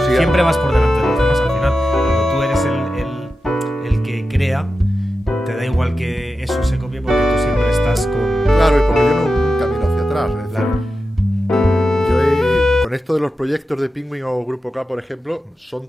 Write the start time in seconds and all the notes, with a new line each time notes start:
Already playing: C2 F#4 D5
0.27 D2 D4 E4 F#4 B4
0.72 C2 C4 A4
1.03 D4 E4 F#4 B4
1.15 B1 D4 B4
1.45 E4 C#5
1.63 C#2
1.93 C#4 E4 G4 B4
2.09 E2
2.38 muted upright bass stroke
2.53 F#2 D4 E4 A#4 C#5
2.99 C#3
3.30 muted upright bass stroke
3.44 B2 D4 F#4 A4 B4
3.91 A2
4.35 F#2
4.80 G2
5.26 A2 C4 E4 G4 B4
5.73 E2
6.17 D2
6.48 C4 E4 F#4 C5
6.62 C2
7.07 G1 B3 D4 F#4 A4 D5
7.53 A1 D4 B4
7.94 A3 F#4
7.99 F#1 B3 G4
8.45 G1 D4 A4
8.90 B1 B3 D4 F4 A4
8.96 A4
9.23 B3 G4
9.36 D2
9.67 B3
9.72 G#4
9.83 E2
10.28 G#2
10.58 A2 B3 C4 E4 A4
10.73 A2
11.18 G2
11.49 A3 B3 C4 E4 G4 A4
11.64 F#2
12.09 E2
12.42 B4
12.55 C#2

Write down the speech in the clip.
Si- siempre vas por delante de los demás al final. Cuando tú eres el, el- el que crea, te da igual que eso se copie porque tú siempre estás con. Claro, y porque yo no- nunca miro hacia atrás. Es decir, Claro. Yo he- con esto de los proyectos de Penguin o Grupo K, por ejemplo, son